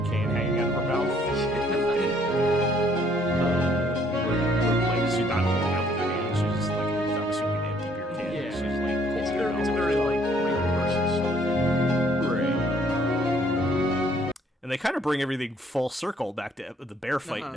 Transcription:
Already playing: harp G#2 G#4 C5, cor anglais C5
0.04 timpani G#2, harp C#3, viola section D#4, flute section D#5, violin section D#5
0.10 timpani G#2, harp G#3
0.14 harp G#4
0.19 harp C#5
0.23 cello section C#2, double bass section C#2, timpani C#3, bassoon G#3, viola section F4, clarinet C#5, cor anglais F5, flute section F5, violin section F5
0.57 french horn section G#3 C#4, violin section C#5 G#5
0.93 french horn section G#3 C#4, viola section F#4, violin section C#5 F#5 G#5, flute section F#5
1.09 viola section A#4, flute section A#5, violin section A#5
1.26 cello section C#2, double bass section C#2, bassoon G#3, viola section G#4, clarinet C#5, cor anglais F5, violin section G#5, flute section G#5
1.59 french horn section G#3 C#4, violin section C#5 G#5
1.95 french horn section G#3 C#4, viola section A#4, violin section C#5 G#5 A#5, flute section A#5
2.10 harp F3
2.14 harp G#3
2.19 harp F4
2.24 harp C5, cor anglais F5
2.28 double bass section F1, cello section F2, bassoon G#3, viola section G#4, clarinet C5, flute section G#5, violin section G#5
2.60 french horn section G#3 C4, violin section C5 G#5
2.95 french horn section G#3 C4, bassoon G#3, viola section F4, clarinet C5, violin section C5 F5 G#5, cor anglais F5, flute section F5
3.28 double bass section F1, cello section F2
3.60 french horn section G#3 C4, violin section C5 G#5
3.95 french horn section G#3 C4, violin section C5 G#5
4.09 harp A#2, viola section C#4, violin section C#5, flute section C#5
4.14 harp A#3
4.18 harp F4
4.23 harp C#5, clarinet C#5
4.27 double bass section A#1, cello section A#2, bassoon A#3, viola section D#4, flute section D#5, violin section D#5, cor anglais F5
4.60 french horn section A#3 C#4, viola section F4, violin section C#5 F5, flute section F5
4.79 viola section F#4, flute section F#5, violin section F#5
4.95 french horn section A#3 C#4, bassoon A#3, viola section F4, violin section C#5 F5, clarinet C#5, cor anglais F5, flute section F5
5.11 harp F#2
5.15 harp A#3
5.20 harp D#4
5.24 harp C#5, clarinet C#5, flute section F#5
5.29 double bass section F#1, cello section F#2, bassoon A#3, viola section F#4, cor anglais D#5, violin section F#5
5.45 viola section A#4, flute section A#5, violin section A#5
5.61 french horn section A#3 C#4, viola section G#4, violin section C#5 D#5 G#5, flute section G#5
5.97 french horn section A#3 C#4, bassoon A#3, viola section F#4, violin section C#5 D#5 F#5, clarinet C#5, cor anglais D#5, flute section F#5
6.15 harp G#2, viola section F4, flute section F5, violin section F5
6.20 harp G#3
6.24 harp G#4
6.28 harp C5
6.33 double bass section G#1, cello section G#2, timpani G#2, bassoon G#3, viola section D#4, clarinet C5, violin section D#5, cor anglais D#5, flute section D#5
6.68 french horn section G#3 C4, clarinet G#4, violin section C5 G#5
7.07 french horn section G#3 C4, violin section C5 G#5
7.42 double bass section G#1, cello section G#2, clarinet A#4
7.78 french horn section G#3 C4, clarinet C5, violin section C5 G#5
8.16 french horn section G#3 C4, violin section C5 G#5
8.34 harp C#3, viola section D#4, violin section D#5, flute section D#5
8.39 harp G#3
8.43 harp G#4
8.48 cello section C#2, harp C#5, violin section F5
8.52 double bass section C#2, bassoon G#3, french horn section G#3 C#4, viola section F4, clarinet C#5, flute section F5, cor anglais G#5
8.87 violin section C#5 G#5
9.21 viola section F#4, violin section C#5 F#5 G#5, flute section F#5
9.54 double bass section C#2, cello section C#2, bassoon G#3, viola section G#4, clarinet C#5, violin section G#5, cor anglais G#5, flute section G#5
9.87 violin section C#5 G#5
10.23 viola section A#4, violin section C#5 G#5 A#5, cor anglais F#5, flute section A#5
10.38 harp F3
10.43 harp G#3
10.47 harp F4
10.52 french horn section C4, harp C5
10.56 double bass section F1, cello section F2, bassoon G#3, viola section G#4, clarinet C5, cor anglais F5, violin section G#5, flute section G#5
10.89 violin section C5 G#5
11.23 bassoon G#3, viola section F4, clarinet C5, violin section C5 F5 G#5, flute section F5, cor anglais F5
11.56 double bass section F1, cello section F2
11.88 violin section C5 G#5
12.22 violin section C5 G#5
12.37 harp A#2, viola section C#4, violin section C#5, flute section C#5
12.42 harp A#3
12.46 harp F4
12.51 harp C#5
12.55 double bass section A#1, cello section A#2, french horn section F3 C#4, bassoon A#3, viola section D#4, clarinet C#5, violin section D#5, flute section D#5, cor anglais F5
12.88 violin section C#5 F5
13.07 viola section F#4, violin section F#5, flute section F#5
13.23 bassoon A#3, viola section F4, clarinet C#5, violin section C#5 F5, cor anglais F5, flute section F5
13.39 harp F#2
13.43 harp A#3
13.48 harp D#4
13.52 harp C#5
13.56 double bass section F#1, cello section F#2, french horn section D#3, bassoon A#3, viola section F#4, clarinet C#5, cor anglais D#5, violin section F#5, flute section F#5
13.91 violin section C#5 D#5
14.09 harp G#2
14.14 harp G#3
14.18 harp D#4
14.22 french horn section C4, harp C5, clarinet C5
14.27 double bass section G#1, cello section G#2, bassoon G#3, viola section D#4, violin section C5 D#5, cor anglais D#5, flute section D#5

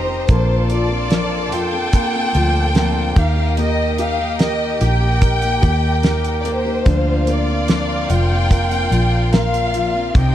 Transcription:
Already playing: fingered electric bass F1, grand piano C3 D#4 G4, string section G4 D#5 C6 D#6, violin section A#4 C5 A#5
0.07 steel-string acoustic guitar C4 D#4 G4
0.27 fingered electric bass A#1, steel-string acoustic guitar A#2 F3 C4 D4 F4, string section A#3 F5 D6, grand piano A#3, violin section A4 A5, kick, closed hi-hat
0.70 grand piano F4, violin section D5, closed hi-hat
0.89 steel-string acoustic guitar C4 D4 F4
1.10 steel-string acoustic guitar A#2 F3 C4 D4 F4, grand piano A#4, snare, closed hi-hat
1.51 fingered electric bass F2, steel-string acoustic guitar F3 C4 D4 F4, grand piano F4, violin section G5, closed hi-hat
1.71 steel-string acoustic guitar C4 D4 F4
1.93 grand piano A#3, kick, closed hi-hat
2.12 steel-string acoustic guitar C4 D4 F4
2.33 fingered electric bass D2, steel-string acoustic guitar F3 C4 D4 F4, grand piano F4, closed hi-hat
2.74 steel-string acoustic guitar A#2 F3 C4 D4 F4, grand piano A#3, snare, closed hi-hat
3.15 fingered electric bass D#2, steel-string acoustic guitar D#3 A#3 D#4 G4, grand piano D#3, violin section G4 F5 G5, string section D#5 G5 D#6, kick, closed hi-hat
3.36 steel-string acoustic guitar A#3 D#4 G4
3.57 steel-string acoustic guitar D#3 A#3 D#4 G4, grand piano A#3, violin section D#5, closed hi-hat
3.98 grand piano G4, violin section F5, closed hi-hat
4.18 steel-string acoustic guitar A#3 D#4 G4
4.39 steel-string acoustic guitar D#3 A#3 D#4 G4, grand piano A#4, violin section D#5, snare, closed hi-hat
4.80 fingered electric bass A#1, steel-string acoustic guitar D#3 A#3 D#4 G4, grand piano G4, string section D6, closed hi-hat
4.84 violin section G5
5.00 steel-string acoustic guitar A#3 D#4 G4
5.21 grand piano A#4, kick, closed hi-hat
5.42 steel-string acoustic guitar A#3 D#4 G4, closed hi-hat
5.62 fingered electric bass D#2, steel-string acoustic guitar D#3 A#3 D#4 G4, grand piano G4, kick, closed hi-hat
6.03 steel-string acoustic guitar D#3 A#3 D#4 G4, grand piano A#4, snare, closed hi-hat
6.24 closed hi-hat
6.40 steel-string acoustic guitar D#3, violin section D5
6.45 grand piano A#3, steel-string acoustic guitar A#3 D#4 G4, violin section C5, closed hi-hat
6.65 steel-string acoustic guitar A#3 D#4 G4
6.85 fingered electric bass D2, steel-string acoustic guitar D3 F3 A#3 C4 F4, grand piano D3, violin section F4 F5, string section D5 F5 C6, kick, closed hi-hat
7.27 grand piano A#3, violin section D5, closed hi-hat
7.47 steel-string acoustic guitar A#3 C4 F4
7.68 steel-string acoustic guitar D3 F3 A#3 C4 F4, grand piano D4, snare, closed hi-hat
8.09 fingered electric bass F1, steel-string acoustic guitar F3 A#3 C4 F4, grand piano F4, violin section G5, closed hi-hat
8.29 steel-string acoustic guitar A#3 C4 F4
8.51 grand piano A#4, kick, closed hi-hat
8.70 steel-string acoustic guitar A#3 C4 F4, closed hi-hat
8.90 fingered electric bass A#1, steel-string acoustic guitar F3 A#3 C4 F4, grand piano F4, closed hi-hat
9.32 steel-string acoustic guitar D3 F3 A#3 C4 F4, grand piano A#4, violin section F5, snare, closed hi-hat
9.54 closed hi-hat
9.73 steel-string acoustic guitar F3 A#3 C4 F4, grand piano F4, closed hi-hat
9.93 steel-string acoustic guitar A#3 C4 F4
10.14 fingered electric bass C2, steel-string acoustic guitar C3 D#3 C4 D#4 G4, grand piano C3, violin section D#4 D#5, string section G4 C5 D#5, kick, closed hi-hat
10.18 violin section G5

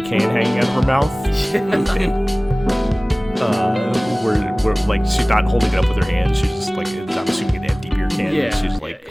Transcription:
Already playing: felt piano G3 B3 E4 F#4, analog synth pad G3 F#5
0.00 electric slide guitar E4
0.15 felt piano G3 B3, darbuka tek
0.19 felt piano E4 A4, closed hi-hat
0.40 electric slide guitar D4, snare, darbuka tek
0.60 snare, closed hi-hat, darbuka tek
0.82 kick, darbuka tek
1.02 kick, closed hi-hat, darbuka tek, darbuka dum
1.24 sub bass G1, electric slide guitar G4, darbuka tek
1.44 closed hi-hat, darbuka tek
1.66 darbuka tek
1.86 sub bass E1, closed hi-hat, darbuka tek
2.08 darbuka tek
2.27 closed hi-hat, darbuka tek
2.50 darbuka tek, darbuka dum
2.66 felt piano A3 B3 E4, closed hi-hat, darbuka tek
2.71 felt piano B4, snare
2.92 kick, darbuka tek
3.10 sub bass D1, electric slide guitar A4, kick, closed hi-hat, darbuka tek
3.34 snare, darbuka tek
3.48 felt piano B2 A3
3.52 felt piano E4, closed hi-hat, darbuka tek
3.57 felt piano F#5
3.74 electric slide guitar C5, darbuka tek
3.94 snare, open hi-hat, darbuka tek
4.16 darbuka tek
4.35 kick, closed hi-hat, darbuka tek
4.58 sub bass F#1, closed hi-hat, darbuka tek
4.76 sub bass A1, closed hi-hat, darbuka tek
5.00 darbuka tek
5.19 closed hi-hat, darbuka tek
5.41 darbuka tek
5.60 snare, closed hi-hat, darbuka tek
5.82 electric slide guitar B4, kick, darbuka tek
6.02 kick, closed hi-hat, darbuka tek
6.25 electric slide guitar G4, darbuka tek, darbuka dum
6.43 kick, closed hi-hat, darbuka tek
6.66 electric slide guitar F#4, darbuka tek
6.85 closed hi-hat, darbuka tek
7.08 electric slide guitar E4, snare, darbuka tek
7.27 snare, closed hi-hat, darbuka tek
7.49 kick, darbuka tek
7.68 kick, closed hi-hat, darbuka tek, darbuka dum
7.91 sub bass F#1, electric slide guitar D4, darbuka tek
8.10 closed hi-hat, darbuka tek
8.32 darbuka tek
8.52 sub bass D1, closed hi-hat, darbuka tek
8.75 darbuka tek

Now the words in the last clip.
can hanging out of her mouth. Yeah. Uh, where where like she's not holding it up with her hands. She's just like it's, I'm assuming an empty beer can. yeah, she's like yeah.